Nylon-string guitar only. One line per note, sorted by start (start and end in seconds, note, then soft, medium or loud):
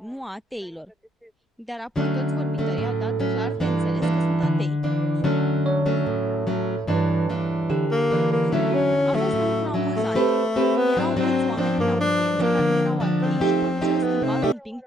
1.96 2.76 D3 medium
1.96 2.54 F#3 medium
1.96 2.55 A3 medium
1.96 2.55 C#4 medium
2.58 3.16 F#3 soft
2.58 3.16 A3 medium
2.58 3.16 C#4 medium
2.78 3.58 A2 medium
3.20 3.47 F#3 soft
3.20 3.47 A3 soft
3.20 3.47 C#4 medium
3.60 4.40 G2 medium
3.60 3.98 E3 soft
3.60 3.98 A#3 medium
3.60 3.99 D4 medium
4.02 4.57 E3 medium
4.02 4.57 A#3 medium
4.02 4.57 D4 medium
4.43 5.22 D3 medium
4.83 5.21 E3 soft
4.83 5.21 A#3 medium
4.83 5.21 D4 medium
5.24 6.04 D3 medium
5.24 5.82 F#3 medium
5.24 5.82 A3 medium
5.24 5.82 C#4 medium
5.86 6.44 F#3 soft
5.86 6.44 A3 medium
5.86 6.44 C#4 medium
6.06 6.86 A2 medium
6.47 6.74 F#3 soft
6.47 6.75 A3 soft
6.47 6.75 C#4 soft
6.87 7.67 G2 medium
6.87 7.25 E3 soft
6.87 7.26 A#3 soft
6.87 7.26 D4 medium
7.29 7.84 E3 soft
7.29 7.84 A#3 medium
7.29 7.84 D4 medium
7.70 8.49 D3 medium
8.11 8.48 E3 medium
8.11 8.48 A#3 soft
8.11 8.49 D4 soft
8.52 9.31 D3 soft
8.52 8.92 F#3 medium
8.52 8.93 C#4 medium
8.52 8.93 E4 medium
9.13 9.71 F#3 medium
9.13 9.71 C#4 soft
9.13 9.71 E4 medium
9.33 10.12 A2 medium
9.74 10.00 F#3 medium
9.74 10.00 C#4 soft
9.74 10.00 E4 medium
10.15 10.94 A3 medium
10.15 10.41 C4 soft
10.15 10.41 G4 medium
10.15 10.41 B4 medium
10.56 10.95 C4 medium
10.56 10.95 G4 medium
10.56 10.95 B4 medium
10.96 11.76 G#2 medium
10.96 11.13 F#3 medium
10.96 11.13 C4 soft
10.96 11.14 D4 medium
11.17 11.54 F#3 medium
11.17 11.54 C4 soft
11.17 11.54 D4 medium
11.57 12.35 F3 medium
11.57 12.35 A#3 medium
11.57 12.36 D4 medium
11.78 12.57 G2 soft
12.39 12.96 F3 medium
12.39 12.97 A#3 medium
12.39 12.97 D4 medium
12.59 13.38 D3 medium
13.00 13.37 F3 medium
13.00 13.37 A#3 medium
13.00 13.38 D4 soft
13.40 14.20 F3 medium
13.40 13.66 A3 medium
13.40 13.67 D#4 soft
13.40 13.67 G4 medium
13.81 14.39 A3 medium
13.81 14.39 D#4 soft
13.81 14.39 G4 medium
14.22 14.52 C3 soft
14.43 14.52 A3 medium
14.43 14.52 D#4 medium
14.43 14.52 G4 medium